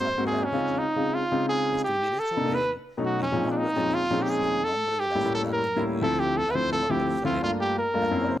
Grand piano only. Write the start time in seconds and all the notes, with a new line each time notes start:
0.18 G#2 A#3 C4 F#4
0.52 C#3 G#3 C4 D#4 F4
0.96 C#3 G#3 C4 D#4 F4
1.31 C#3 G#3 C4 D#4 F4
2.37 C3 A#3 D4 D#4
2.45 C3 A#3 D4 D#4
2.98 B2 F#3 A3 C#4 D#4
3.32 A#2 F3 G#3 C4 C#4 D#4
3.76 A#2 F3 G#3 C4 C#4 D#4
4.10 A#2 F3 G#3 C4 C#4 D#4
5.15 A2 G3 A#3 C#4 E4
5.24 A2 G3 A#3 C#4 E4
5.76 A2 G3 A#3 C#4 E4
6.02 D2 F3 A3 C4 E4
6.55 D2 F3 A3 C4 E4
6.90 D2 F3 A3 C4 E4
7.25 D2 F3 A3 C4 E4
7.42 G2 A3 A#3 D4 F4
7.94 G2 A3 A#3 D4 F4
8.11 F#2 A#3 C4 C#4 E4
8.29 C5